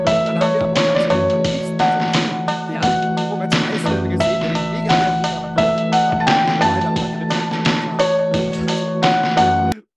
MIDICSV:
0, 0, Header, 1, 6, 480
1, 0, Start_track
1, 0, Key_signature, 3, "minor"
1, 0, Tempo, 689655
1, 46, Time_signature, 4, 2, 24, 8
1, 6767, End_track
2, 0, Start_track
2, 0, Title_t, "Felt piano"
2, 0, Program_c, 0, 0
2, 47, Note_on_c, 0, 76, 101
2, 269, Note_off_c, 0, 76, 0
2, 284, Note_on_c, 0, 73, 94
2, 514, Note_off_c, 0, 73, 0
2, 525, Note_on_c, 0, 73, 89
2, 652, Note_off_c, 0, 73, 0
2, 660, Note_on_c, 0, 74, 89
2, 695, Note_off_c, 0, 74, 0
2, 767, Note_on_c, 0, 73, 101
2, 1250, Note_on_c, 0, 78, 100
2, 1261, Note_off_c, 0, 73, 0
2, 1956, Note_off_c, 0, 78, 0
2, 1966, Note_on_c, 0, 78, 94
2, 2924, Note_on_c, 0, 76, 101
2, 2955, Note_off_c, 0, 78, 0
2, 3402, Note_on_c, 0, 78, 94
2, 3419, Note_off_c, 0, 76, 0
2, 3882, Note_on_c, 0, 76, 102
2, 3898, Note_off_c, 0, 78, 0
2, 4125, Note_on_c, 0, 78, 104
2, 4131, Note_off_c, 0, 76, 0
2, 4316, Note_on_c, 0, 81, 77
2, 4329, Note_off_c, 0, 78, 0
2, 4361, Note_on_c, 0, 79, 100
2, 4362, Note_off_c, 0, 81, 0
2, 4600, Note_on_c, 0, 81, 114
2, 4611, Note_off_c, 0, 79, 0
2, 5565, Note_on_c, 0, 73, 106
2, 5592, Note_off_c, 0, 81, 0
2, 6281, Note_on_c, 0, 78, 96
2, 6307, Note_off_c, 0, 73, 0
2, 6507, Note_off_c, 0, 78, 0
2, 6522, Note_on_c, 0, 78, 109
2, 6767, Note_off_c, 0, 78, 0
2, 6767, End_track
3, 0, Start_track
3, 0, Title_t, "Tine electric piano"
3, 0, Program_c, 1, 4
3, 0, Control_c, 1, 64, 127
3, 0, Note_on_c, 1, 52, 81
3, 0, Note_on_c, 1, 57, 79
3, 0, Note_on_c, 1, 66, 91
3, 31, Note_off_c, 1, 52, 0
3, 31, Note_on_c, 1, 52, 91
3, 57, Note_off_c, 1, 57, 0
3, 57, Note_on_c, 1, 57, 85
3, 80, Note_on_c, 1, 69, 94
3, 734, Note_off_c, 1, 52, 0
3, 746, Note_off_c, 1, 57, 0
3, 751, Note_on_c, 1, 52, 82
3, 758, Note_off_c, 1, 69, 0
3, 778, Note_on_c, 1, 57, 67
3, 799, Note_off_c, 1, 66, 0
3, 799, Note_on_c, 1, 66, 81
3, 1933, Note_off_c, 1, 52, 0
3, 1947, Note_off_c, 1, 57, 0
3, 1951, Note_on_c, 1, 52, 76
3, 1958, Note_off_c, 1, 66, 0
3, 1974, Note_on_c, 1, 57, 71
3, 1999, Note_on_c, 1, 66, 91
3, 2653, Note_off_c, 1, 52, 0
3, 2665, Note_off_c, 1, 57, 0
3, 2669, Note_on_c, 1, 52, 87
3, 2678, Note_off_c, 1, 66, 0
3, 2696, Note_on_c, 1, 57, 73
3, 2721, Note_on_c, 1, 66, 92
3, 3853, Note_off_c, 1, 52, 0
3, 3866, Note_off_c, 1, 57, 0
3, 3871, Note_on_c, 1, 52, 90
3, 3879, Note_off_c, 1, 66, 0
3, 3896, Note_on_c, 1, 57, 88
3, 3920, Note_on_c, 1, 69, 99
3, 4573, Note_off_c, 1, 52, 0
3, 4586, Note_off_c, 1, 57, 0
3, 4586, Note_on_c, 1, 52, 83
3, 4598, Note_off_c, 1, 69, 0
3, 4610, Note_on_c, 1, 57, 73
3, 4638, Note_on_c, 1, 66, 79
3, 5771, Note_off_c, 1, 52, 0
3, 5783, Note_off_c, 1, 57, 0
3, 5787, Note_on_c, 1, 52, 80
3, 5797, Note_off_c, 1, 66, 0
3, 5812, Note_on_c, 1, 57, 75
3, 5839, Note_on_c, 1, 66, 83
3, 6491, Note_off_c, 1, 52, 0
3, 6504, Note_off_c, 1, 57, 0
3, 6509, Note_on_c, 1, 52, 85
3, 6518, Note_off_c, 1, 66, 0
3, 6533, Note_on_c, 1, 57, 77
3, 6560, Note_on_c, 1, 66, 97
3, 6767, Note_off_c, 1, 52, 0
3, 6767, Note_off_c, 1, 57, 0
3, 6767, Note_off_c, 1, 66, 0
3, 6767, End_track
4, 0, Start_track
4, 0, Title_t, "Sub bass"
4, 0, Program_c, 2, 38
4, 48, Note_on_c, 2, 30, 97
4, 167, Note_off_c, 2, 30, 0
4, 774, Note_on_c, 2, 42, 105
4, 890, Note_off_c, 2, 42, 0
4, 1968, Note_on_c, 2, 30, 98
4, 2087, Note_off_c, 2, 30, 0
4, 2692, Note_on_c, 2, 42, 106
4, 2929, Note_on_c, 2, 33, 82
4, 2939, Note_off_c, 2, 42, 0
4, 3627, Note_off_c, 2, 33, 0
4, 3651, Note_on_c, 2, 30, 81
4, 3863, Note_off_c, 2, 30, 0
4, 3888, Note_on_c, 2, 30, 97
4, 4007, Note_off_c, 2, 30, 0
4, 4611, Note_on_c, 2, 42, 106
4, 4728, Note_off_c, 2, 42, 0
4, 5807, Note_on_c, 2, 30, 99
4, 5927, Note_off_c, 2, 30, 0
4, 6531, Note_on_c, 2, 42, 104
4, 6767, Note_off_c, 2, 42, 0
4, 6767, End_track
5, 0, Start_track
5, 0, Title_t, "Tabla"
5, 50, Note_on_c, 9, 60, 48
5, 120, Note_off_c, 9, 60, 0
5, 187, Note_on_c, 9, 60, 29
5, 256, Note_off_c, 9, 60, 0
5, 293, Note_on_c, 9, 60, 80
5, 363, Note_off_c, 9, 60, 0
5, 427, Note_on_c, 9, 60, 35
5, 496, Note_off_c, 9, 60, 0
5, 538, Note_on_c, 9, 60, 51
5, 608, Note_off_c, 9, 60, 0
5, 665, Note_on_c, 9, 60, 26
5, 735, Note_off_c, 9, 60, 0
5, 766, Note_on_c, 9, 60, 87
5, 836, Note_off_c, 9, 60, 0
5, 905, Note_on_c, 9, 60, 38
5, 975, Note_off_c, 9, 60, 0
5, 1009, Note_on_c, 9, 60, 50
5, 1079, Note_off_c, 9, 60, 0
5, 1143, Note_on_c, 9, 60, 25
5, 1213, Note_off_c, 9, 60, 0
5, 1250, Note_on_c, 9, 60, 103
5, 1320, Note_off_c, 9, 60, 0
5, 1489, Note_on_c, 9, 60, 55
5, 1558, Note_off_c, 9, 60, 0
5, 1623, Note_on_c, 9, 60, 26
5, 1693, Note_off_c, 9, 60, 0
5, 1725, Note_on_c, 9, 60, 105
5, 1795, Note_off_c, 9, 60, 0
5, 1862, Note_on_c, 9, 60, 42
5, 1931, Note_off_c, 9, 60, 0
5, 1969, Note_on_c, 9, 60, 49
5, 2039, Note_off_c, 9, 60, 0
5, 2102, Note_on_c, 9, 60, 26
5, 2171, Note_off_c, 9, 60, 0
5, 2205, Note_on_c, 9, 60, 81
5, 2275, Note_off_c, 9, 60, 0
5, 2349, Note_on_c, 9, 60, 37
5, 2418, Note_off_c, 9, 60, 0
5, 2447, Note_on_c, 9, 60, 55
5, 2516, Note_off_c, 9, 60, 0
5, 2580, Note_on_c, 9, 60, 24
5, 2649, Note_off_c, 9, 60, 0
5, 2683, Note_on_c, 9, 60, 87
5, 2753, Note_off_c, 9, 60, 0
5, 2819, Note_on_c, 9, 60, 35
5, 2889, Note_off_c, 9, 60, 0
5, 2927, Note_on_c, 9, 60, 44
5, 2997, Note_off_c, 9, 60, 0
5, 3062, Note_on_c, 9, 60, 23
5, 3131, Note_off_c, 9, 60, 0
5, 3167, Note_on_c, 9, 60, 92
5, 3237, Note_off_c, 9, 60, 0
5, 3302, Note_on_c, 9, 60, 38
5, 3372, Note_off_c, 9, 60, 0
5, 3408, Note_on_c, 9, 60, 54
5, 3477, Note_off_c, 9, 60, 0
5, 3541, Note_on_c, 9, 60, 22
5, 3611, Note_off_c, 9, 60, 0
5, 3646, Note_on_c, 9, 60, 84
5, 3716, Note_off_c, 9, 60, 0
5, 3784, Note_on_c, 9, 60, 45
5, 3854, Note_off_c, 9, 60, 0
5, 3883, Note_on_c, 9, 60, 46
5, 3953, Note_off_c, 9, 60, 0
5, 4022, Note_on_c, 9, 60, 26
5, 4092, Note_off_c, 9, 60, 0
5, 4121, Note_on_c, 9, 60, 84
5, 4190, Note_off_c, 9, 60, 0
5, 4261, Note_on_c, 9, 60, 34
5, 4331, Note_off_c, 9, 60, 0
5, 4362, Note_on_c, 9, 60, 56
5, 4431, Note_off_c, 9, 60, 0
5, 4598, Note_on_c, 9, 60, 88
5, 4667, Note_off_c, 9, 60, 0
5, 4744, Note_on_c, 9, 60, 35
5, 4813, Note_off_c, 9, 60, 0
5, 4842, Note_on_c, 9, 60, 48
5, 4912, Note_off_c, 9, 60, 0
5, 4983, Note_on_c, 9, 60, 22
5, 5052, Note_off_c, 9, 60, 0
5, 5083, Note_on_c, 9, 60, 81
5, 5152, Note_off_c, 9, 60, 0
5, 5217, Note_on_c, 9, 60, 35
5, 5287, Note_off_c, 9, 60, 0
5, 5325, Note_on_c, 9, 60, 49
5, 5395, Note_off_c, 9, 60, 0
5, 5460, Note_on_c, 9, 60, 23
5, 5529, Note_off_c, 9, 60, 0
5, 5559, Note_on_c, 9, 60, 92
5, 5628, Note_off_c, 9, 60, 0
5, 5699, Note_on_c, 9, 60, 43
5, 5769, Note_off_c, 9, 60, 0
5, 5802, Note_on_c, 9, 60, 51
5, 5872, Note_off_c, 9, 60, 0
5, 5937, Note_on_c, 9, 60, 24
5, 6006, Note_off_c, 9, 60, 0
5, 6048, Note_on_c, 9, 60, 74
5, 6117, Note_off_c, 9, 60, 0
5, 6181, Note_on_c, 9, 60, 34
5, 6250, Note_off_c, 9, 60, 0
5, 6277, Note_on_c, 9, 60, 45
5, 6346, Note_off_c, 9, 60, 0
5, 6421, Note_on_c, 9, 60, 24
5, 6490, Note_off_c, 9, 60, 0
5, 6520, Note_on_c, 9, 60, 86
5, 6590, Note_off_c, 9, 60, 0
5, 6668, Note_on_c, 9, 60, 38
5, 6737, Note_off_c, 9, 60, 0
5, 6767, End_track
6, 0, Start_track
6, 0, Title_t, "Drums"
6, 46, Note_on_c, 9, 36, 106
6, 46, Note_on_c, 9, 46, 88
6, 115, Note_off_c, 9, 36, 0
6, 116, Note_off_c, 9, 46, 0
6, 182, Note_on_c, 9, 42, 43
6, 252, Note_off_c, 9, 42, 0
6, 286, Note_on_c, 9, 46, 70
6, 355, Note_off_c, 9, 46, 0
6, 422, Note_on_c, 9, 36, 100
6, 492, Note_off_c, 9, 36, 0
6, 526, Note_on_c, 9, 46, 85
6, 533, Note_on_c, 9, 38, 113
6, 596, Note_off_c, 9, 46, 0
6, 603, Note_off_c, 9, 38, 0
6, 671, Note_on_c, 9, 38, 54
6, 740, Note_off_c, 9, 38, 0
6, 766, Note_on_c, 9, 46, 65
6, 836, Note_off_c, 9, 46, 0
6, 903, Note_on_c, 9, 42, 44
6, 973, Note_off_c, 9, 42, 0
6, 1006, Note_on_c, 9, 36, 114
6, 1006, Note_on_c, 9, 46, 86
6, 1075, Note_off_c, 9, 46, 0
6, 1076, Note_off_c, 9, 36, 0
6, 1247, Note_on_c, 9, 46, 66
6, 1254, Note_on_c, 9, 38, 49
6, 1317, Note_off_c, 9, 46, 0
6, 1324, Note_off_c, 9, 38, 0
6, 1391, Note_on_c, 9, 38, 35
6, 1461, Note_off_c, 9, 38, 0
6, 1486, Note_on_c, 9, 46, 88
6, 1493, Note_on_c, 9, 38, 117
6, 1556, Note_off_c, 9, 46, 0
6, 1563, Note_off_c, 9, 38, 0
6, 1727, Note_on_c, 9, 46, 66
6, 1797, Note_off_c, 9, 46, 0
6, 1967, Note_on_c, 9, 36, 109
6, 1967, Note_on_c, 9, 46, 89
6, 2036, Note_off_c, 9, 36, 0
6, 2036, Note_off_c, 9, 46, 0
6, 2105, Note_on_c, 9, 42, 41
6, 2174, Note_off_c, 9, 42, 0
6, 2209, Note_on_c, 9, 46, 68
6, 2279, Note_off_c, 9, 46, 0
6, 2448, Note_on_c, 9, 46, 89
6, 2455, Note_on_c, 9, 38, 113
6, 2518, Note_off_c, 9, 46, 0
6, 2525, Note_off_c, 9, 38, 0
6, 2593, Note_on_c, 9, 38, 39
6, 2662, Note_off_c, 9, 38, 0
6, 2688, Note_on_c, 9, 46, 65
6, 2758, Note_off_c, 9, 46, 0
6, 2926, Note_on_c, 9, 36, 104
6, 2926, Note_on_c, 9, 46, 89
6, 2996, Note_off_c, 9, 36, 0
6, 2996, Note_off_c, 9, 46, 0
6, 3072, Note_on_c, 9, 38, 45
6, 3141, Note_off_c, 9, 38, 0
6, 3168, Note_on_c, 9, 46, 63
6, 3238, Note_off_c, 9, 46, 0
6, 3407, Note_on_c, 9, 46, 82
6, 3414, Note_on_c, 9, 38, 121
6, 3476, Note_off_c, 9, 46, 0
6, 3483, Note_off_c, 9, 38, 0
6, 3646, Note_on_c, 9, 46, 67
6, 3715, Note_off_c, 9, 46, 0
6, 3885, Note_on_c, 9, 36, 111
6, 3885, Note_on_c, 9, 46, 90
6, 3955, Note_off_c, 9, 36, 0
6, 3955, Note_off_c, 9, 46, 0
6, 4021, Note_on_c, 9, 42, 43
6, 4091, Note_off_c, 9, 42, 0
6, 4125, Note_on_c, 9, 46, 69
6, 4194, Note_off_c, 9, 46, 0
6, 4261, Note_on_c, 9, 36, 96
6, 4331, Note_off_c, 9, 36, 0
6, 4363, Note_on_c, 9, 46, 86
6, 4370, Note_on_c, 9, 38, 120
6, 4433, Note_off_c, 9, 46, 0
6, 4440, Note_off_c, 9, 38, 0
6, 4507, Note_on_c, 9, 38, 60
6, 4577, Note_off_c, 9, 38, 0
6, 4606, Note_on_c, 9, 46, 65
6, 4675, Note_off_c, 9, 46, 0
6, 4742, Note_on_c, 9, 42, 44
6, 4812, Note_off_c, 9, 42, 0
6, 4845, Note_on_c, 9, 36, 104
6, 4846, Note_on_c, 9, 46, 93
6, 4914, Note_off_c, 9, 36, 0
6, 4916, Note_off_c, 9, 46, 0
6, 5085, Note_on_c, 9, 46, 64
6, 5092, Note_on_c, 9, 38, 51
6, 5154, Note_off_c, 9, 46, 0
6, 5161, Note_off_c, 9, 38, 0
6, 5229, Note_on_c, 9, 38, 35
6, 5298, Note_off_c, 9, 38, 0
6, 5324, Note_on_c, 9, 46, 94
6, 5331, Note_on_c, 9, 38, 120
6, 5393, Note_off_c, 9, 46, 0
6, 5400, Note_off_c, 9, 38, 0
6, 5564, Note_on_c, 9, 46, 70
6, 5634, Note_off_c, 9, 46, 0
6, 5804, Note_on_c, 9, 36, 108
6, 5804, Note_on_c, 9, 46, 89
6, 5873, Note_off_c, 9, 36, 0
6, 5873, Note_off_c, 9, 46, 0
6, 5938, Note_on_c, 9, 42, 44
6, 6008, Note_off_c, 9, 42, 0
6, 6043, Note_on_c, 9, 46, 70
6, 6112, Note_off_c, 9, 46, 0
6, 6283, Note_on_c, 9, 46, 86
6, 6290, Note_on_c, 9, 38, 109
6, 6353, Note_off_c, 9, 46, 0
6, 6360, Note_off_c, 9, 38, 0
6, 6427, Note_on_c, 9, 38, 41
6, 6496, Note_off_c, 9, 38, 0
6, 6525, Note_on_c, 9, 46, 69
6, 6594, Note_off_c, 9, 46, 0
6, 6767, End_track
0, 0, End_of_file